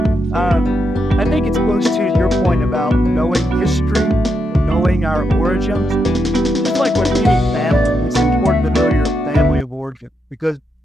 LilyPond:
<<
  \new Staff \with { instrumentName = "Flute" } { \time 4/4 \key b \minor \tempo 4 = 100 r1 | r1 | r1 | fis''16 r8 d''8 r16 fis''8 e''16 r16 d''16 r8. e''16 r16 | }
  \new Staff \with { instrumentName = "Marimba" } { \time 4/4 \key b \minor << { r2 r8 g''8 fis''16 e''16 d''8 | r1 | r1 | r1 | } \\ { r8 <d' g'>16 <g b d' e'>16 r8 <d' g'>16 <g b d' g'>16 r8 <g b e' g'>16 r8. <e' g'>16 <g b e' g'>16 | r8 <d' fis'>16 <fis b d' fis'>16 r8 <d' e'>16 <fis b d' fis'>16 r8 <fis a d' fis'>16 r8. <d' fis'>16 <fis a d' e'>16 | r8 <d' g'>16 <g b d' g'>16 r8 <d' g'>16 <g b d' g'>16 r8 <g b e' g'>16 r8. <e' g'>16 <g b e' g'>16 | r8 <a' b'>16 <b d' fis' a' b'>16 r8 <b d' fis' a' b'>16 r8. <b d' fis' a' d''>16 r8. <b d' fis' a' b'>16 r16 | } >> }
  \new Staff \with { instrumentName = "Analog synth pad" } { \time 4/4 \key b \minor r1 | r1 | r1 | <a b d'>1 | }
  \new Staff \with { instrumentName = "Steel-string acoustic guitar" } { \time 4/4 \key b \minor r8 b8 g8 d'8 e8 b8 e'8 b8 | b,8 b8 fis8 d'8 d8 a8 d'8 a8 | r8 b8 g8 d'8 e8 b8 e'8 b8 | b,8 a8 d'8 fis'8 a8 fis'8 d'8 a8 | }
  \new Staff \with { instrumentName = "FM bass" } { \clef bass \time 4/4 \key b \minor g,,4. fis,,8 e,,4 r8 fis,,8 | b,,8 r16 a,,8. b,,8 d,8. a,,16 r8 d,8 | g,,4. fis,,8 e,,4 r8 fis,,8 | b,,8 r16 a,,8. b,,8 d,8. a,,16 r8 d,8 | }
  \new DrumStaff \with { instrumentName = "Drums" } \drummode { \time 4/4 bd8. bd16 r8. bd16 r4 <ss sn>8 bd16 sn16 | bd8. bd16 r8 <ss sn>8 r8 <ss sn>16 bd16 sn8 bd8 | bd8. bd16 r4 \tuplet 3/2 { sn16 sn16 sn16 sn16 sn16 sn16 sn16 sn16 sn16 sn16 sn16 sn16 } | <cymc hh bd>8. bd16 hh8 <ss sn>8 hh8 <ss sn>16 bd16 <hh sn>8 bd8 | }
>>